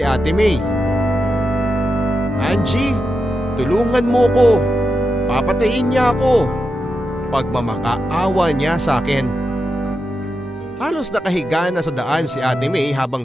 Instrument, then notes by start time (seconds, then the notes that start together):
pipe organ
Already playing: D1 D2 F#3 A3 D4 A4
0.14 A4
0.58 G1 G2 G3 B3 D4 E5
2.30 F#1 F#2 A3 C4 D#5
3.59 D#5
4.03 G1 G2 G3 B3 D4 B4
5.77 C1 C2 E3 C4 E4 A4
6.68 D1 D2 F#3 C4 D4
7.64 G1 G2 G3 B3 D4 G4
9.96 G4
11.32 E3 B4
11.80 D3
12.04 C3
12.27 B2 E5
12.73 D3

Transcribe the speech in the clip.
Ate May. Angie, tulungan mo ko. Papatayin niya ako. Pagmamakaawa niya sa akin. Halos nakahiga na sa daan si Ate May habang